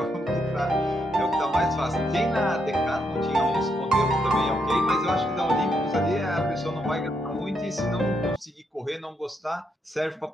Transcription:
Already playing: A#3 D4 F4 A#4 D5
0.27 C1 C2 C5 D#5
0.59 F5
0.70 G3 D#4 G4 D#5 G5
1.14 G3 D#4 G4 F5 A5
1.33 G5 A#5
1.53 D#1 D#2 F5 A5
1.94 G3 C4 G4 D#5 G5
2.15 D5 F5
2.35 G3 C4 G4 C5 D#5
2.73 D#1 D#2 D#5 G5
3.15 G3 A#3 G4
3.35 F5 A5
3.54 G3 A#3 G4 G5 A#5
3.91 C1 C2 A5 C6
4.11 G5 A#5
4.25 D6
4.31 D#3 A3 G4 A5 C6
4.70 D#3 A3 G4 A#5 D6
4.89 C6 D#6
5.08 D1 D2 D5 F#5
5.39 G5
5.50 D3 A3 D4 F#5 A5
5.72 D#5 G5
5.94 G1 G2 D3 A#3 D4 D5 F5
6.37 D1 D2 D5 F5
6.84 D3 A3 D4 D5 F#5
7.34 D3 A3 D4
7.55 D#5
7.78 A#1 A#2 D5
8.00 D3 G3 D4 C5
8.23 A#1 A#2 D5

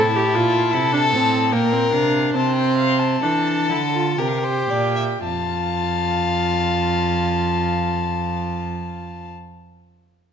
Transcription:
Already playing: E4 A5
0.00 A2
0.16 G4
0.35 A#2 F4
0.73 C3 E4 A4
0.93 D4
1.13 A2 C4
1.52 A#2 A#3 A#4 G5
1.73 C4
1.92 C3 D4 F5
2.34 C3 C4 C5 A5
2.55 G5
2.77 F5
2.99 A5
3.23 E3 D4 A4
3.69 D3 E4
3.94 F4
4.18 C3 G4 A#4 G5
4.28 F5
4.38 G5
4.44 C5
4.70 A#2 D5
4.96 E5
5.23 F2 F4 F5 A5

